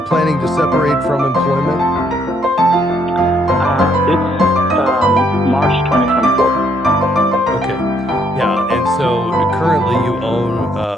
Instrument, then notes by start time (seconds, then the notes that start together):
grand piano
Already playing: D6
0.11 F1 F2 C5 C6
0.42 A3 C4 F4
0.57 D5 D6
0.72 C2 C3 C5 C6
0.88 E5 E6
1.04 A3 C4 F4
1.19 D5 D6
1.34 F1 F2 C5 C6
1.65 A3 C4 F4
1.79 A4 A5
1.95 C2 C3
2.11 A#4 A#5
2.27 A3 C4 F4
2.43 C5 C6
2.58 F1 F2 A4 A5
2.72 F4 F5
2.88 A3 D4 F4
3.17 F1 F2 F4 F5
3.48 G1 G2 C5 C6
3.65 D5 D6
3.79 F#1 F#2 C5 C6
3.94 B4 B5
4.09 A3 C4 D#4
4.40 F#2 F#3 C5 C6
4.56 D5 D6
4.70 A3 C4 D#4 D#5 D#6
4.86 C5 C6
5.01 G1 G2 B4 B5
5.17 G4 G5
5.32 G3 B3 F4
5.62 D2 D3 G4 G5
5.92 B1 B2 D5 D6
6.08 E5 E6
6.23 C2 C3 D5 D6
6.38 C5 C6
6.54 G3 C4 E4
6.85 G1 G2 D5 D6
7.01 C5 C6
7.16 G3 C4 E4 D5 D6
7.31 C5 C6
7.46 C2 C3 A#4 A#5
7.62 G4 G5
7.78 G3 A#3 E4
8.09 G1 G2 G4 G5
8.41 G3 A#3 E4 C5 C6
8.57 D5 D6
8.70 F1 F2 C5 C6
8.85 A4 A5
9.03 F3 A3 F4
9.32 G1 G2 B4 B5
9.50 G4 G5
9.64 F3 G3 D4 A4 A5
9.80 B4 B5
9.94 C2 C3 C5 C6
10.26 E3 G3 C4
10.57 G1 G2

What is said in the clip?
planning to separate from employment? Uh, it's um, March 2024. Okay. Yeah, and so currently you own uh,